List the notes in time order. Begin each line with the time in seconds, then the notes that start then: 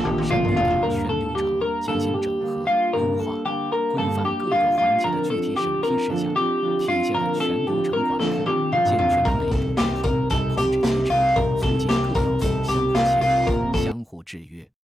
0.04 A#1 F3 A#3 D4 G4 A4, high tom
0.18 high tom
0.31 A#1 A#2 D3 F3 A#3 D4 F4 A4, mid tom
0.45 mid tom
0.56 F1 F3 A#3 D4 F4 A4, floor tom
0.70 floor tom
0.82 G2 D3 G3 A#3 D4 A#4
1.08 G3 A#3 D4 A4
1.35 D3 G3 A#3 D4 G4
1.61 G3 A#3 D4 A#4
1.87 G2 D3 G3 A#3 D4 A4
2.14 G3 A#3 D4 G4
2.40 D3 G3 A#3 D4
2.65 G3 A#3 D4 F4
2.93 G2 D3 G3 A#3 D4 A#4
3.19 G3 A#3 D4 A4
3.45 D3 G3 A#3 D4 G4
3.72 G3 A#3 D4 A#4
3.98 G2 D3 G3 A#3 D4 A4
4.24 G3 A#3 D4 G4
4.50 D3 G3 A#3 D4 F4
4.77 G3 A#3 D4 F4
5.04 A#2 D3 F3 C4 D4 A#4
5.30 F3 C4 D4 A4
5.56 D3 F3 C4 D4 G4
5.83 F3 C4 D4 A#4
6.09 A#2 D3 F3 C4 D4 A4
6.35 F3 C4 D4 G4
6.61 D3 F3 C4 D4
6.87 F3 C4 D4 F4
7.14 A#2 D3 F3 C4 D4 A#4
7.40 F3 C4 D4 A4
7.66 D3 F3 C4 D4 G4
7.92 F3 C4 D4 A#4
8.19 A#2 D3 F3 C4 D4 A4, snare
8.46 F3 C4 D4 G4, high tom
8.72 D3 F3 C4 D4 F4, mid tom
8.85 mid tom
8.98 F3 C4 D4 F4, floor tom
9.12 floor tom
9.25 C2 C3 G3 C4 D#4 A#4, kick, closed hi-hat
9.51 C2 G3 C4 D#4 A4, kick, snare, closed hi-hat
9.77 C2 C3 G3 C4 D#4 G4, snare, closed hi-hat
10.03 C2 G3 C4 D#4 A#4, kick, closed hi-hat
10.30 C2 C3 G3 C4 D#4 A4, kick, closed hi-hat
10.56 C2 G3 C4 D#4 G4, closed hi-hat
10.83 C2 C3 G3 C4 D#4, snare, closed hi-hat
11.09 C2 G3 C4 D#4 F4, open hi-hat
11.36 C2 C3 G3 C4 D#4 A#4, kick, closed hi-hat
11.62 C2 G3 C4 D#4 A4, kick, snare, closed hi-hat
11.89 C2 C3 G3 C4 D#4 G4, snare, closed hi-hat
12.15 C2 G3 C4 D#4 A#4, kick, closed hi-hat
12.41 C2 C3 G3 C4 D#4 A4, kick, closed hi-hat
12.68 C2 G3 C4 D#4 G4, closed hi-hat
12.94 C2 C3 G3 C4 D#4 F4, snare, closed hi-hat
13.20 C2 G3 C4 D#4 F4, open hi-hat
13.46 F1 F2 C3 F3 A#3 C4 A#4, kick, closed hi-hat
13.73 F1 F3 A#3 C4 A4, kick, snare, closed hi-hat